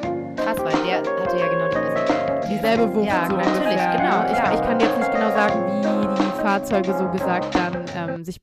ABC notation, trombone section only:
X:1
M:4/4
L:1/8
Q:"Swing 16ths" 1/4=88
K:Ebmix
V:1 name="Trombone section" clef=bass
z8 | z [G,,F,C]2 z [B,,G,D] [C,B,E] z2 | z [A,,F,C]2 z [A,,F,D] [E,CE] z2 |]